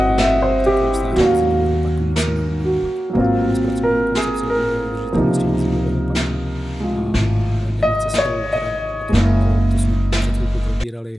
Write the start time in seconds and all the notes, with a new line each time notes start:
Already playing: G1 F#3 B3 C4 D4 E4 F#4 D#5 F#5
0.18 E5, brush sweep, snare, hi-hat pedal
0.42 C5
0.66 G4
0.91 E4
1.12 D#2 F#3 A#3
1.17 C#4 F#4, brush sweep, snare
1.23 F5
2.16 A#4, brush sweep, snare, hi-hat pedal
2.65 F#4
2.82 muted upright bass stroke
3.10 F#3 A#3
3.15 G#1 C4, brush sweep
3.21 F4
3.83 A#4
4.15 G#4, brush sweep, snare, hi-hat pedal
4.50 A#4
5.13 C#2 C3 F3 A#3, brush sweep
5.17 D#4
6.15 brush sweep, snare, hi-hat pedal
6.80 G#3 F4
7.14 G#1, brush sweep, snare
7.83 D#5
8.14 brush sweep, snare, hi-hat pedal
8.18 C#5
8.53 D#5
9.09 F#1 G#3
9.13 A#3 C#4, brush sweep, snare
9.20 E4
10.12 brush sweep, snare, hi-hat pedal
10.80 snare